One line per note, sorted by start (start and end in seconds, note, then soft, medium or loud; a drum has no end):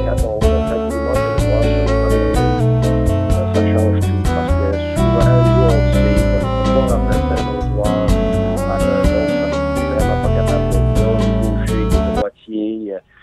0.00 0.14 A1 loud
0.00 0.40 A2 medium
0.00 0.25 C4 medium
0.00 0.25 F#4 medium
0.00 0.25 B4 medium
0.17 0.41 D2 medium
0.17 kick soft
0.17 closed hi-hat soft
0.17 shaker medium
0.41 0.65 D2 medium
0.41 1.35 D3 soft
0.41 0.89 A3 medium
0.41 0.92 A3 medium
0.41 0.90 C#4 soft
0.41 0.90 F#4 medium
0.41 kick soft
0.41 cross-stick medium
0.41 closed hi-hat soft
0.41 shaker medium
0.66 1.11 D2 medium
0.66 closed hi-hat soft
0.66 shaker soft
0.90 1.14 C#4 medium
0.90 closed hi-hat soft
0.90 shaker medium
1.14 1.36 A1 medium
1.14 1.58 A3 medium
1.14 1.58 C#4 medium
1.14 1.42 C#4 medium
1.14 1.59 F#4 medium
1.14 kick soft
1.14 closed hi-hat soft
1.14 shaker medium
1.38 2.30 A1 medium
1.38 2.31 A2 soft
1.38 1.87 D4 medium
1.38 kick medium
1.38 cross-stick medium
1.38 closed hi-hat medium
1.38 shaker medium
1.62 2.06 A3 medium
1.62 2.06 C#4 medium
1.62 2.06 F#4 medium
1.62 closed hi-hat soft
1.62 shaker soft
1.86 2.31 C#4 medium
1.86 cross-stick medium
1.86 closed hi-hat soft
2.10 2.78 A3 medium
2.10 2.78 D#4 medium
2.10 kick soft
2.10 closed hi-hat soft
2.10 shaker medium
2.34 2.56 B1 medium
2.34 3.28 B2 medium
2.34 2.62 B3 medium
2.34 kick medium
2.34 closed hi-hat soft
2.34 shaker medium
2.58 3.02 B1 medium
2.58 3.07 A3 medium
2.58 closed hi-hat soft
2.58 shaker soft
2.82 3.30 A3 medium
2.82 3.30 C4 medium
2.82 3.30 D#4 medium
2.82 cross-stick soft
2.82 closed hi-hat soft
2.82 shaker medium
3.06 3.28 F#2 medium
3.06 3.99 A3 medium
3.06 kick soft
3.06 closed hi-hat soft
3.06 shaker medium
3.30 4.22 F#2 loud
3.30 4.23 F#3 medium
3.30 kick medium
3.30 closed hi-hat medium
3.30 shaker medium
3.54 3.98 A3 medium
3.54 3.98 C4 medium
3.54 3.98 D#4 medium
3.54 cross-stick soft
3.54 closed hi-hat soft
3.54 shaker soft
3.78 closed hi-hat soft
3.78 shaker soft
4.01 4.93 G3 medium
4.01 4.94 D4 medium
4.01 4.94 F#4 medium
4.01 kick soft
4.01 closed hi-hat soft
4.01 shaker medium
4.25 4.47 E2 medium
4.25 5.19 E3 medium
4.25 4.50 B3 medium
4.25 kick medium
4.25 cross-stick medium
4.25 closed hi-hat medium
4.25 shaker medium
4.48 4.94 E2 medium
4.48 4.72 C#4 medium
4.48 closed hi-hat soft
4.48 shaker soft
4.72 4.98 D4 medium
4.72 closed hi-hat soft
4.96 5.19 B1 medium
4.96 5.41 G3 medium
4.96 5.41 D4 medium
4.96 5.72 E4 loud
4.96 5.42 F#4 medium
4.96 kick soft
4.96 closed hi-hat soft
4.96 shaker medium
5.20 6.13 B1 loud
5.20 6.14 B2 soft
5.20 kick medium
5.20 cross-stick medium
5.20 closed hi-hat medium
5.20 shaker medium
5.45 5.89 G3 medium
5.45 5.89 D4 medium
5.45 5.90 F#4 medium
5.45 closed hi-hat soft
5.45 shaker soft
5.69 5.94 D4 medium
5.69 cross-stick medium
5.69 closed hi-hat soft
5.69 shaker soft
5.92 6.61 G3 medium
5.92 6.61 C4 medium
5.92 6.45 D4 medium
5.92 6.61 E4 medium
5.92 kick soft
5.92 closed hi-hat soft
5.92 shaker medium
6.16 6.39 A1 medium
6.16 7.10 A2 medium
6.16 kick medium
6.16 closed hi-hat medium
6.16 shaker medium
6.40 6.85 A1 medium
6.40 6.90 C4 medium
6.40 closed hi-hat soft
6.40 shaker soft
6.65 7.11 G3 medium
6.65 7.11 C4 medium
6.65 7.11 E4 medium
6.65 cross-stick medium
6.65 closed hi-hat soft
6.88 7.11 A1 medium
6.88 7.81 B3 medium
6.88 kick soft
6.88 closed hi-hat soft
6.88 shaker medium
7.12 7.35 D2 loud
7.12 8.06 D3 medium
7.12 7.33 C4 medium
7.12 7.33 F#4 soft
7.12 7.33 B4 medium
7.12 kick medium
7.12 closed hi-hat medium
7.12 shaker medium
7.36 7.58 C2 medium
7.36 7.80 F#4 medium
7.36 7.81 B4 medium
7.36 cross-stick soft
7.36 closed hi-hat soft
7.36 shaker soft
7.60 7.82 B1 medium
7.60 closed hi-hat soft
7.84 8.06 A1 medium
7.84 8.76 F#3 medium
7.84 8.77 B3 medium
7.84 8.77 C#4 medium
7.84 kick soft
7.84 closed hi-hat soft
7.84 shaker medium
8.08 8.30 G1 medium
8.08 9.02 G2 medium
8.08 8.59 A3 medium
8.08 kick medium
8.08 cross-stick medium
8.08 closed hi-hat medium
8.08 shaker medium
8.32 8.77 G1 medium
8.32 closed hi-hat soft
8.32 shaker soft
8.57 9.06 C#4 medium
8.57 closed hi-hat soft
8.57 shaker medium
8.80 9.02 D2 medium
8.80 9.24 F#3 medium
8.80 9.24 B3 medium
8.80 9.24 C#4 medium
8.80 kick soft
8.80 closed hi-hat soft
8.80 shaker medium
9.04 9.96 D2 medium
9.04 9.97 D3 soft
9.04 9.54 D4 loud
9.04 kick medium
9.04 cross-stick medium
9.04 closed hi-hat medium
9.04 shaker medium
9.28 9.72 F#3 medium
9.28 9.72 B3 medium
9.28 9.72 C#4 medium
9.28 closed hi-hat soft
9.28 shaker soft
9.52 10.00 C#4 medium
9.52 cross-stick medium
9.52 closed hi-hat soft
9.76 10.44 B3 medium
9.76 10.44 D4 medium
9.76 10.44 G4 medium
9.76 kick soft
9.76 closed hi-hat soft
9.76 shaker medium
9.99 10.22 E1 medium
9.99 10.93 E3 medium
9.99 10.27 B3 medium
9.99 kick soft
9.99 closed hi-hat medium
9.99 shaker medium
10.23 10.68 E1 medium
10.23 10.73 A3 medium
10.23 closed hi-hat soft
10.23 shaker soft
10.47 10.93 B3 soft
10.47 10.93 D4 medium
10.47 10.94 G4 medium
10.47 cross-stick medium
10.47 closed hi-hat soft
10.47 shaker medium
10.72 10.94 B1 medium
10.72 11.64 A3 medium
10.72 kick soft
10.72 closed hi-hat soft
10.72 shaker medium
10.95 11.88 A1 loud
10.95 11.89 A2 soft
10.95 11.15 G3 soft
10.95 11.16 A#3 soft
10.95 11.16 C#4 medium
10.95 kick medium
10.95 closed hi-hat medium
10.95 shaker medium
11.19 11.63 G3 medium
11.19 11.64 C#4 medium
11.19 cross-stick medium
11.19 closed hi-hat soft
11.19 shaker soft
11.43 closed hi-hat soft
11.43 shaker soft
11.67 12.22 F#3 medium
11.67 12.22 A3 medium
11.67 12.22 C#4 medium
11.67 kick soft
11.67 closed hi-hat soft
11.67 shaker medium
11.90 12.14 D2 medium
11.90 12.22 D3 medium
11.90 12.15 A3 medium
11.90 kick medium
11.90 cross-stick medium
11.90 closed hi-hat soft
11.90 shaker medium
12.15 12.22 D2 medium
12.15 12.22 B3 medium
12.15 closed hi-hat soft
12.15 shaker soft